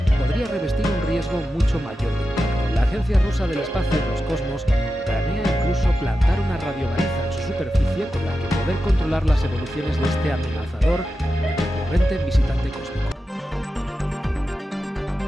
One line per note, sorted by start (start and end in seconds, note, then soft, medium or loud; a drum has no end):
0.00 0.11 D#5 medium
0.07 0.38 A#1 loud
0.07 1.44 A#3 medium
0.07 1.44 C#4 medium
0.07 0.23 C#4 medium
0.07 1.45 F4 medium
0.07 1.45 G#4 medium
0.07 0.24 G#4 medium
0.07 0.26 C5 medium
0.07 kick loud
0.07 ride medium
0.11 0.30 F5 medium
0.32 0.48 D#5 medium
0.45 1.23 G#4 medium
0.45 1.23 C#5 medium
0.45 2.73 C#5 medium
0.45 ride medium
0.67 1.62 G#1 medium
0.84 1.09 G#3 medium
0.84 1.09 C#4 medium
0.84 1.09 F4 medium
0.84 1.10 C5 medium
0.84 snare loud
0.84 ride medium
1.22 ride medium
1.60 1.78 A#2 loud
1.60 1.95 A#3 medium
1.60 1.95 C#4 medium
1.60 1.95 F4 medium
1.60 1.95 G#4 loud
1.60 kick medium
1.60 ride medium
1.98 2.30 G#1 medium
1.98 3.02 A#3 medium
1.98 3.02 C#4 medium
1.98 3.02 F4 medium
1.98 2.59 G#4 medium
1.98 3.02 G#4 medium
1.98 2.59 C#5 loud
1.98 ride medium
2.37 2.85 A#1 medium
2.37 2.62 G#3 medium
2.37 2.62 C#4 medium
2.37 2.63 F4 medium
2.37 2.63 C5 loud
2.37 snare loud
2.37 ride medium
2.76 kick medium
2.76 ride medium
2.97 3.11 A#1 medium
3.13 3.45 A#1 medium
3.13 4.51 C4 medium
3.13 3.29 C#4 medium
3.13 4.51 C#4 medium
3.13 4.52 F4 medium
3.13 3.30 G#4 medium
3.13 4.52 G#4 loud
3.13 3.31 D#5 loud
3.13 kick loud
3.13 ride medium
3.53 4.30 G#4 medium
3.53 4.30 C5 medium
3.53 3.92 C5 medium
3.53 3.92 D#5 medium
3.53 ride medium
3.74 4.70 G#1 medium
3.91 4.16 G#3 medium
3.91 4.16 C#4 medium
3.91 4.17 F4 medium
3.91 4.17 C5 medium
3.91 4.28 C5 medium
3.91 4.30 D#5 medium
3.91 snare loud
3.91 ride medium
4.30 4.67 C5 medium
4.30 4.68 D#5 medium
4.30 ride medium
4.67 4.85 A#2 loud
4.67 5.02 A#3 medium
4.67 5.02 C#4 medium
4.67 5.02 F4 medium
4.67 5.03 A#4 medium
4.67 5.05 C#5 medium
4.67 kick medium
4.67 ride medium
4.72 5.07 F5 medium
5.06 5.37 G#1 medium
5.06 6.09 A#3 medium
5.06 6.09 C#4 medium
5.06 6.09 F4 medium
5.06 5.66 G#4 medium
5.06 6.10 G#4 medium
5.06 5.66 C#5 medium
5.06 5.43 C#5 medium
5.06 5.45 F5 medium
5.06 ride medium
5.45 5.92 A#1 medium
5.45 5.69 G#3 medium
5.45 5.69 C#4 medium
5.45 5.70 F4 medium
5.45 5.70 C5 medium
5.45 5.81 C#5 medium
5.45 5.83 F5 medium
5.45 snare loud
5.45 ride medium
5.83 6.19 F5 medium
5.83 6.21 G#5 medium
5.83 kick medium
5.83 ride medium
6.05 6.18 A#1 medium
6.19 6.52 F#1 loud
6.19 7.58 A#3 medium
6.19 7.58 C#4 medium
6.19 6.35 F4 medium
6.19 7.59 F4 medium
6.19 6.37 F#4 medium
6.19 7.59 G#4 medium
6.19 6.37 A#4 medium
6.19 kick loud
6.19 ride medium
6.24 6.58 F5 medium
6.24 6.60 G#5 medium
6.59 7.36 F4 medium
6.59 7.37 C#5 medium
6.59 6.96 F5 medium
6.59 6.98 G#5 medium
6.59 ride medium
6.81 7.76 F1 medium
6.98 7.23 C#4 medium
6.98 7.23 F4 medium
6.98 7.24 A#4 medium
6.98 9.25 C#5 medium
6.98 snare loud
6.98 ride medium
7.37 ride medium
7.74 7.92 F#2 loud
7.74 8.08 A#3 medium
7.74 8.09 C#4 medium
7.74 8.09 F4 medium
7.74 8.09 G#4 medium
7.74 kick medium
7.74 ride medium
8.12 8.44 F1 medium
8.12 9.15 A#3 medium
8.12 9.16 C#4 medium
8.12 8.72 F4 medium
8.12 9.16 F4 medium
8.12 9.16 G#4 medium
8.12 8.73 A#4 loud
8.12 ride medium
8.51 8.99 F#1 medium
8.51 8.76 C#4 medium
8.51 8.76 F4 loud
8.51 8.77 A#4 loud
8.51 snare loud
8.51 ride medium
8.89 kick medium
8.89 ride medium
9.11 9.24 F#1 medium
9.27 9.58 F1 loud
9.27 10.64 A3 medium
9.27 10.65 C4 medium
9.27 9.43 D#4 medium
9.27 10.65 D#4 medium
9.27 9.43 G#4 medium
9.27 10.65 G#4 loud
9.27 9.44 A4 loud
9.27 kick loud
9.27 ride medium
9.66 10.43 D#4 medium
9.66 10.43 G#4 medium
9.66 10.44 C5 loud
9.66 ride medium
9.87 10.81 D#2 medium
10.03 10.29 A3 loud
10.03 10.29 C4 loud
10.03 10.29 D#4 loud
10.03 10.30 G#4 loud
10.03 snare loud
10.03 ride medium
10.43 ride medium
10.81 10.98 F2 loud
10.81 11.15 A3 medium
10.81 11.16 C4 medium
10.81 11.16 D#4 medium
10.81 11.16 G#4 medium
10.81 11.03 F5 medium
10.81 kick medium
10.81 ride medium
11.05 11.23 G#5 medium
11.19 11.50 D#2 medium
11.19 12.22 A3 medium
11.19 12.23 C4 medium
11.19 11.79 D#4 medium
11.19 12.23 D#4 medium
11.19 11.79 G#4 medium
11.19 12.23 G#4 medium
11.19 11.42 F5 medium
11.19 ride medium
11.43 11.59 F5 medium
11.58 12.05 F1 medium
11.58 11.83 A3 medium
11.58 11.83 C4 medium
11.58 11.83 D#4 medium
11.58 11.83 G#4 medium
11.58 11.82 G#5 medium
11.58 snare loud
11.58 ride medium
11.82 11.97 F5 loud
11.96 12.35 C#5 medium
11.96 kick medium
11.96 ride medium
12.18 12.31 F1 medium
12.34 12.65 A#1 loud
12.34 13.12 C4 medium
12.34 12.50 C#4 medium
12.34 13.12 C#4 medium
12.34 13.12 F4 medium
12.34 12.51 G#4 medium
12.34 13.12 G#4 medium
12.34 12.52 C5 medium
12.34 kick loud
12.34 ride medium
12.73 13.12 G#4 medium
12.73 13.12 C5 loud
12.73 ride medium
12.95 13.12 G#1 medium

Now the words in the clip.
podría revestir un riesgo mucho mayor de impacto. La agencia rusa del espacio Roscosmos planea incluso plantar una radiobaliza en su superficie con la que poder controlar las evoluciones de este amenazador y recurrente visitante cósmico.